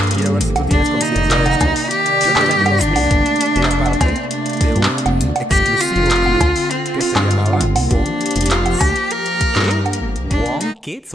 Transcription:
Already playing: G2 F3 A#3 G4 A4
0.03 closed hi-hat
0.07 closed hi-hat
0.11 closed hi-hat
0.15 closed hi-hat
0.18 closed hi-hat
0.22 closed hi-hat
0.26 closed hi-hat
0.41 G1, closed hi-hat
0.56 C2, closed hi-hat, high bongo
0.71 G1 C3 D#3 D4 D5, kick, closed hi-hat
0.86 closed hi-hat
1.01 D#4, closed hi-hat
1.16 F1, closed hi-hat
1.31 clap, closed hi-hat
1.46 closed hi-hat, high bongo
1.49 high bongo
1.53 high bongo
1.57 D2, closed hi-hat, cowbell, high bongo
1.61 kick, high bongo
1.64 high bongo
1.68 high bongo
1.72 open hi-hat, high bongo
1.91 G4, closed hi-hat
2.06 closed hi-hat
2.21 open hi-hat
2.36 G2, clap, closed hi-hat, cowbell
2.41 closed hi-hat
2.46 closed hi-hat
2.51 closed hi-hat
2.66 closed hi-hat, high bongo
2.81 G1 D4, closed hi-hat
2.96 C2, open hi-hat, high bongo
3.11 G1 C3 A3, kick, closed hi-hat
3.26 closed hi-hat
3.36 closed hi-hat
3.41 closed hi-hat
3.56 F1, closed hi-hat
3.63 clap
3.71 closed hi-hat
3.86 closed hi-hat, high bongo
3.93 closed hi-hat
4.01 D2 C4, kick, closed hi-hat, cowbell
4.08 closed hi-hat
4.16 closed hi-hat
4.31 D4, closed hi-hat
4.46 closed hi-hat
4.50 closed hi-hat
4.53 closed hi-hat
4.57 closed hi-hat
4.61 kick, closed hi-hat
4.64 closed hi-hat
4.68 closed hi-hat
4.72 closed hi-hat
4.76 G2, closed hi-hat
4.83 clap
4.98 closed hi-hat
5.06 F1, closed hi-hat, high bongo
5.21 D2, closed hi-hat
5.36 closed hi-hat, high bongo
5.51 G1 D3 C4 F4 G4, kick, closed hi-hat
5.66 closed hi-hat
5.81 F4, closed hi-hat
5.96 F1, closed hi-hat
6.06 closed hi-hat
6.11 clap, closed hi-hat
6.16 closed hi-hat
6.26 high bongo
6.41 D2, kick, closed hi-hat, cowbell
6.56 open hi-hat
6.71 C4, closed hi-hat
6.86 closed hi-hat
7.01 F4, open hi-hat
7.16 G2, clap, closed hi-hat, cowbell
7.31 closed hi-hat
7.46 closed hi-hat
7.53 high bongo
7.61 G1, closed hi-hat
7.76 C2, open hi-hat, high bongo
7.91 G1 F3 A#3 D4 G4, kick, closed hi-hat
8.06 closed hi-hat
8.21 closed hi-hat
8.26 closed hi-hat
8.31 closed hi-hat
8.36 F1, closed hi-hat
8.41 closed hi-hat
8.46 closed hi-hat
8.51 F4, clap, closed hi-hat
8.66 closed hi-hat, high bongo
8.81 D2 G4, kick, closed hi-hat, cowbell
8.96 closed hi-hat
9.11 A#4, closed hi-hat
9.26 closed hi-hat
9.41 kick, closed hi-hat
9.56 G2, clap, closed hi-hat
9.60 clap
9.63 clap
9.67 clap, closed hi-hat
9.86 closed hi-hat, high bongo
9.93 closed hi-hat
10.01 G1
10.16 C2, closed hi-hat
10.31 G1 C3 D#3 D4 D5, kick, closed hi-hat
10.46 closed hi-hat
10.61 D#4, closed hi-hat

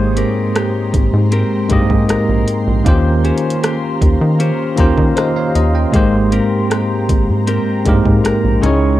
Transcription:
Already playing: G#1 G#2 G#3 A#3 G4 G#4 C5 D#5 G5 A#5 C6
0.17 C4 G4 A#4, closed hi-hat
0.55 G4, cross-stick, closed hi-hat
0.94 G#1, kick, closed hi-hat
1.14 G#2
1.32 C4 G4 A#4, closed hi-hat
1.69 G2 G#2 G#3 A#3 G4, kick, closed hi-hat
1.73 D#5
1.90 G#2, kick
2.09 A#1 A#4, cross-stick, closed hi-hat
2.29 A#1
2.48 closed hi-hat
2.67 A#1
2.84 D#2 D#3 A#3 C#4 F4 G4 F5 A#5, kick, closed hi-hat
2.88 C5
3.24 C#4 G4 C5, closed hi-hat
3.37 closed hi-hat
3.50 closed hi-hat
3.63 G4, cross-stick, closed hi-hat
4.02 D#2, kick, closed hi-hat
4.21 D#3
4.40 C#4 G4 C5, closed hi-hat
4.76 D#2 D#3 A#3 C#4 F4 G4 A#5, kick, closed hi-hat
4.80 C5
4.98 D#3, kick
5.17 C5 D#5 F5, cross-stick, closed hi-hat
5.36 C#5 F5
5.55 D#2 D#5, closed hi-hat
5.75 D#5 G5
5.92 G#1 G#2 G#3 A#3 G4 G5 A#5, kick, closed hi-hat
5.96 C5
6.32 C4 G4 A#4, closed hi-hat
6.70 G4, cross-stick, closed hi-hat
7.09 G#1, kick, closed hi-hat
7.29 G#2
7.47 C4 G4 A#4, closed hi-hat
7.84 G2 G#2 G#3 A#3 G4, kick, closed hi-hat
7.89 A#4
8.05 G#2, kick
8.24 A#1 A#4, cross-stick, closed hi-hat
8.44 A#1
8.61 C#2 C#3 G#3 C#4 D#4 E4 D#5 C#6 D#6, closed hi-hat
8.66 C#5

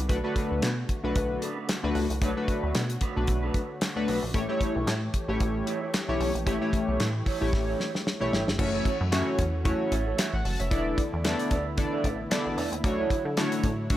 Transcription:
Already playing: D3 B3
0.09 B1 A3 D4 F#4 B4, muted clean electric guitar stroke, kick, closed hi-hat
0.24 A3 D4 F#4 A4 B4
0.36 D4 A4 B4, kick, closed hi-hat
0.51 D2, muted clean electric guitar stroke
0.62 B2, snare, clap, closed hi-hat
0.77 muted clean electric guitar stroke
0.89 kick, closed hi-hat
1.03 B1 A3 D4 F#4 B4
1.15 B1, muted clean electric guitar stroke, kick, closed hi-hat
1.30 muted clean electric guitar stroke
1.42 D4 A4 B4, closed hi-hat
1.57 D4 A4 B4
1.69 muted clean electric guitar stroke, snare, clap, closed hi-hat
1.83 D2 A3 D4 F#4 B4, muted clean electric guitar stroke
1.95 C#2, open hi-hat
2.10 C2, muted clean electric guitar stroke, closed hi-hat
2.21 B1 A3 D4 F#4 A4 B4 C#5, kick, closed hi-hat
2.37 A3 D4 F#4 B4, muted clean electric guitar stroke
2.48 kick, closed hi-hat
2.63 D2 D4 A4 B4
2.75 B2, snare, clap, closed hi-hat
2.89 muted clean electric guitar stroke, closed hi-hat
3.01 D4 A4 B4, kick, closed hi-hat
3.15 B1 A3 D4 F#4 B4, muted clean electric guitar stroke
3.27 B1, muted clean electric guitar stroke, kick, closed hi-hat
3.43 D4 A4 B4
3.54 D4 A4 B4, kick, closed hi-hat
3.69 muted clean electric guitar stroke
3.81 snare, clap, closed hi-hat
3.96 D2 A3 D4 F#4 B4, muted clean electric guitar stroke
4.07 B1 D4 A4 B4, open hi-hat
4.22 A#1, muted clean electric guitar stroke
4.34 A1 E3 A3 E4 G4 C#5, muted clean electric guitar stroke, kick, closed hi-hat
4.48 A3 E4 G4 C#5
4.60 E4 G4 C#5, kick, closed hi-hat
4.75 B1, muted clean electric guitar stroke
4.87 A2, muted clean electric guitar stroke, snare, clap, closed hi-hat
5.02 muted clean electric guitar stroke
5.14 kick, closed hi-hat
5.28 A1 A3 E4 G4 C#5, muted clean electric guitar stroke
5.40 A1, kick, closed hi-hat
5.55 muted clean electric guitar stroke
5.66 E4 G4 C#5, closed hi-hat
5.81 E4 G4 C#5
5.93 muted clean electric guitar stroke, snare, clap, closed hi-hat
6.08 B1 A3 E4 G4 C#5, muted clean electric guitar stroke
6.20 B1, open hi-hat
6.35 A#1, muted clean electric guitar stroke, closed hi-hat
6.46 A1 A3 E4 G4 C#5 E5, kick, closed hi-hat
6.61 A3 E4 G4 C#5, muted clean electric guitar stroke
6.73 muted clean electric guitar stroke, kick, closed hi-hat
6.88 B1 E4 G4 C#5
7.00 A2, snare, clap, closed hi-hat
7.14 muted clean electric guitar stroke
7.25 E4 G4 C#5, kick, open hi-hat
7.41 A1 A3 E4 G4 C#5, muted clean electric guitar stroke
7.53 A1, kick, snare
7.67 E4 G4 C#5
7.79 E4 G4 C#5, snare
7.94 muted clean electric guitar stroke, snare
8.07 snare
8.20 B1 A3 E4 G4 C#5, muted clean electric guitar stroke
8.32 G#1 E4 G4 C#5, snare
8.47 G1, muted clean electric guitar stroke, snare
8.58 F#1 E3 A3 C#4 E4 F#4 C#5, muted clean electric guitar stroke, kick, crash
8.74 E4 A4 C#5
8.85 E4 A4 C#5, kick, closed hi-hat
9.00 F#2, muted clean electric guitar stroke
9.11 A3 C#4 E4 F#4 C#5, muted clean electric guitar stroke, snare, clap, closed hi-hat
9.27 muted clean electric guitar stroke
9.39 E2, kick, closed hi-hat
9.53 muted clean electric guitar stroke
9.64 A3 C#4 E4 F#4 C#5, muted clean electric guitar stroke, kick, closed hi-hat
9.80 muted clean electric guitar stroke
9.91 A1 E4 A4 C#5, closed hi-hat
10.06 E4 A4 C#5
10.18 C#5 E5, muted clean electric guitar stroke, snare, clap, closed hi-hat
10.33 A1 F#5, muted clean electric guitar stroke
10.45 F#1 F#5 A5, open hi-hat
10.59 F1 C#5 E5, muted clean electric guitar stroke, closed hi-hat
10.70 D3 A3 B3 D4 E4 A4 D5 E5, kick, closed hi-hat
10.86 muted clean electric guitar stroke
10.98 kick, closed hi-hat
11.13 E2 E4 A4 D5
11.24 B3 D4 E4 A4 D5, snare, clap, closed hi-hat
11.39 muted clean electric guitar stroke, closed hi-hat
11.51 D2 E4 A4 D5, kick, closed hi-hat
11.66 muted clean electric guitar stroke
11.77 B3 D4 E4 A4 D5, muted clean electric guitar stroke, kick, closed hi-hat
11.92 E4 A4 D5
12.04 A1 E4 A4 D5, kick, closed hi-hat
12.19 muted clean electric guitar stroke
12.31 B3 D4 E4 A4 D5, snare, clap, closed hi-hat
12.46 A1
12.57 E2 E4 A4 D5, open hi-hat
12.72 D#2, muted clean electric guitar stroke, closed hi-hat
12.84 D2 F#3 A3 D4 E4 F#4 C#5, kick, closed hi-hat
12.98 E4 F#4 C#5
13.10 E4 F#4 C#5, kick, closed hi-hat
13.25 D3, muted clean electric guitar stroke
13.37 A3 D4 E4 F#4 C#5, muted clean electric guitar stroke, snare, clap, closed hi-hat
13.52 muted clean electric guitar stroke, closed hi-hat
13.63 A2, kick, closed hi-hat
13.78 muted clean electric guitar stroke
13.90 A3 D4 E4 F#4 C#5, muted clean electric guitar stroke, kick, closed hi-hat

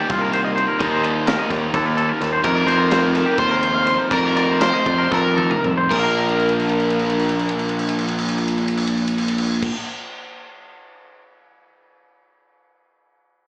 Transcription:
Already playing: D#3 G3 A#3 D#4
0.00 G4
0.10 C2 F4, kick, snare, ride
0.21 A#4
0.33 C5, ride
0.44 D#5
0.56 C5, ride
0.68 A#4
0.79 D#2 D#3 G3 A#3 D#4 D5, kick, ride
0.92 C5
1.03 D5, ride
1.15 C5
1.27 A#4, snare, ride
1.39 D#5
1.50 D#2 D5, kick, snare, ride
1.62 A#4
1.74 D#2 A4, kick, ride
1.86 A#4
1.97 A4, ride
2.09 A#4
2.21 D#2 A4, snare, ride
2.33 C5
2.44 F2 C3 D#3 A3 D#4 A#4, kick, ride
2.55 D5
2.67 F2 C5, snare, ride
2.78 F4
2.90 C5, snare, ride
3.02 A#4
3.14 A4, snare, ride
3.26 G4
3.38 D#2 F4 C5, kick, ride
3.51 A#4
3.62 C5, ride
3.74 F5
3.87 C5, snare, ride
3.98 A#4
4.10 F2 C3 D#3 A3 D#4 A#4 D5, kick, ride
4.24 A#4
4.36 D5, snare, ride
4.48 C5
4.61 A#4 C5, snare, ride
4.73 D#5
4.86 F2 D5, kick, ride
4.98 A#4
5.11 F2 A4 A#4, kick, snare
5.24 A#4
5.37 A4, high tom
5.51 A#4, mid tom
5.64 F2 A4, mid tom
5.78 C5
5.91 A#1 A#2 F3 A#3 A#4, kick, crash
5.95 D4 D5
5.99 F5
6.04 A#5
6.19 crash
6.29 ride
6.40 crash
6.49 ride
6.59 crash
6.69 ride
6.80 crash
6.90 ride
6.99 crash
7.10 ride
7.19 crash
7.29 ride
7.39 crash
7.49 ride
7.59 crash
7.69 ride
7.79 crash
7.89 ride
7.99 crash
8.08 ride
8.19 crash
8.29 ride
8.38 crash
8.48 ride
8.58 crash
8.68 ride
8.77 crash
8.87 ride
8.97 crash
9.08 ride
9.18 crash
9.28 ride
9.38 crash
9.63 kick, crash

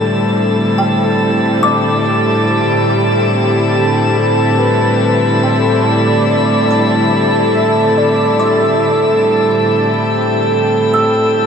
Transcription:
Already playing: A2 D3 G3 C4 E4 A4 D5 A5
0.78 G5
1.63 D6
2.92 G4
3.33 G4
4.17 A4
4.58 B4
5.43 C5 G5
5.86 D5
6.71 B5
7.53 E5
7.97 D5
8.39 E5 C6 D6
9.25 G5
10.94 E6

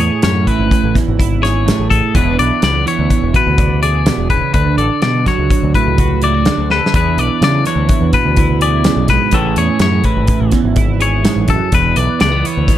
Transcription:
Already playing: A2 E3
0.00 G#4 C#5
0.22 F#2 C#4 C#5, snare, closed hi-hat
0.47 E3 B4, kick, closed hi-hat
0.59 G#1
0.71 kick, closed hi-hat
0.84 A1
0.95 E2, kick, snare, closed hi-hat
1.08 G#1
1.19 E4, kick, closed hi-hat
1.42 G#4 C#5, snare, closed hi-hat
1.66 A2, snare, closed hi-hat
1.79 A1
1.90 G#4 A4, kick, closed hi-hat
2.14 E1 E2 E3 B3 D4 G#4 B4, kick, closed hi-hat
2.39 B1 B4 D5, closed hi-hat
2.62 C#2 B3 D5, snare, closed hi-hat
2.86 E3 C#5, closed hi-hat
2.99 D2
3.10 kick, closed hi-hat
3.22 E1
3.34 B2 B4, kick, closed hi-hat
3.47 D2
3.58 D4, kick, closed hi-hat
3.83 G#4 D5, closed hi-hat
4.06 B2, snare, closed hi-hat
4.18 E1
4.30 C#3 B4, kick, closed hi-hat
4.54 D2 D3 B4, kick, closed hi-hat
4.77 A1 A4 D5, closed hi-hat
5.02 B2 D5, snare, closed hi-hat
5.26 F#3 C#5, kick, snare, closed hi-hat
5.38 C#2
5.50 kick, closed hi-hat
5.63 D2
5.75 A2 B4, kick, closed hi-hat
5.87 C#2
5.98 F#4, kick, closed hi-hat
6.22 E4 D5, closed hi-hat
6.34 F#4
6.45 D3, snare, closed hi-hat
6.58 D2
6.70 A4 B4, snare
6.86 snare
6.94 E2 E3 D4 E4 G#4 B4, kick, closed hi-hat
7.17 B1 B4 D5, closed hi-hat
7.41 C#3 D4 D5, snare, closed hi-hat
7.65 E3 C#5, snare, closed hi-hat
7.76 D2
7.89 kick, closed hi-hat
8.01 E2
8.13 B2 B4, kick, closed hi-hat
8.25 D2
8.37 E4, kick, closed hi-hat
8.61 G#4 D5, closed hi-hat
8.84 F#2, snare, closed hi-hat
8.97 B1
9.08 G#2 B4, kick, snare, closed hi-hat
9.31 A1 A2 E3 C#4 A4, kick, closed hi-hat
9.36 E4 G#4
9.56 E2 G#4 C#5, closed hi-hat
9.79 F#2 C#4 C#5, snare, closed hi-hat
10.04 E3 B4, kick, closed hi-hat
10.17 G#1
10.27 kick, closed hi-hat
10.40 A1
10.51 E2, kick, snare, closed hi-hat
10.64 G#1
10.76 E4, kick, closed hi-hat
11.00 G#4 C#5, closed hi-hat
11.23 G#2, snare, closed hi-hat
11.36 A1
11.48 F#2 A4, kick, closed hi-hat
11.72 E1 E2 B4, kick, closed hi-hat
11.96 B1 B4 D5, closed hi-hat
12.19 C#2 A3 D5, snare, closed hi-hat
12.32 B3
12.43 E3 C#5, closed hi-hat
12.57 D2
12.68 kick, snare, closed hi-hat

